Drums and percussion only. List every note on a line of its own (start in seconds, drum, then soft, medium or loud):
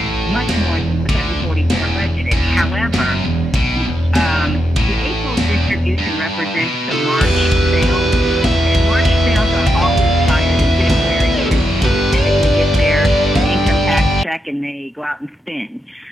0.49 snare loud
0.49 ride bell medium
1.09 kick loud
1.09 ride bell medium
1.70 snare loud
1.70 ride bell medium
2.31 kick loud
2.31 ride bell medium
2.94 snare loud
2.94 ride bell medium
3.54 kick loud
3.54 ride bell medium
4.15 snare loud
4.15 ride bell medium
4.76 kick loud
4.76 ride bell medium
5.37 snare loud
5.37 ride bell medium
7.21 kick loud
7.21 crash loud
7.51 kick medium
7.51 ride medium
7.83 kick medium
7.83 ride loud
8.12 kick medium
8.12 ride medium
8.44 kick loud
8.44 snare loud
8.44 ride loud
8.75 kick medium
8.75 ride medium
9.05 kick medium
9.05 ride medium
9.36 kick medium
9.36 ride medium
9.66 kick medium
9.66 ride loud
9.97 kick medium
9.97 ride medium
10.28 kick medium
10.28 ride loud
10.59 kick medium
10.59 ride medium
10.90 kick loud
10.90 snare loud
10.90 ride loud
11.20 kick medium
11.20 ride medium
11.51 kick medium
11.51 ride loud
11.82 kick medium
11.82 ride medium
12.13 kick medium
12.13 ride loud
12.43 kick medium
12.43 ride medium
12.74 kick medium
12.74 ride loud
13.05 kick medium
13.05 ride medium
13.35 kick medium
13.35 snare loud
13.35 ride loud
13.67 kick medium
13.67 ride medium
13.97 kick medium
13.97 ride loud